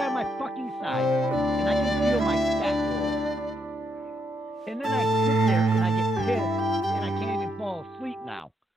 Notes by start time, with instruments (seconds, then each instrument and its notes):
Already playing: guzheng G3 D4 G4 A4 D5, hammered dulcimer E4 A4, dizi G5
0.01 hammered dulcimer G4
0.10 hammered dulcimer G4
0.18 hammered dulcimer G4
0.25 hammered dulcimer G4
0.80 hammered dulcimer D4
0.87 cello C3, hammered dulcimer C4, xiao C5, dizi C5
1.23 hammered dulcimer E4
1.31 cello D2, hammered dulcimer D4, xiao D4, dizi D5
1.97 hammered dulcimer D4, xiao D4
2.14 hammered dulcimer G4
2.19 hammered dulcimer E4, xiao E4, dizi E5
2.64 cello D2, hammered dulcimer D4, xiao D4, dizi D5
2.72 hammered dulcimer D4
2.79 hammered dulcimer D4
2.87 hammered dulcimer D4
2.96 hammered dulcimer D4
3.08 hammered dulcimer D4
3.17 hammered dulcimer D4
3.25 hammered dulcimer D4
3.31 hammered dulcimer D4
3.37 hammered dulcimer D4
4.84 cello A2, xiao A4, hammered dulcimer A4, dizi A5
4.90 hammered dulcimer A4
4.97 hammered dulcimer A4
5.04 hammered dulcimer A4
5.13 hammered dulcimer A4
5.20 hammered dulcimer A4
5.27 hammered dulcimer A4
5.34 hammered dulcimer A4
5.42 hammered dulcimer A4
5.48 hammered dulcimer A4, dizi G5
5.57 hammered dulcimer A4
5.69 hammered dulcimer A4, xiao A4, dizi A5
5.78 dizi G5
5.82 hammered dulcimer A4, xiao A4, dizi A5
6.14 cello G2, xiao G4, hammered dulcimer G4, dizi G5
6.35 hammered dulcimer E4, dizi E5
6.39 xiao E4
6.58 hammered dulcimer G4, dizi G5
6.82 cello G2, hammered dulcimer G4, xiao G4, dizi G5
6.91 hammered dulcimer G4, xiao A4
6.97 hammered dulcimer G4, xiao G4
7.06 hammered dulcimer G4
7.16 hammered dulcimer G4
7.22 hammered dulcimer G4
7.30 hammered dulcimer G4
7.38 hammered dulcimer G4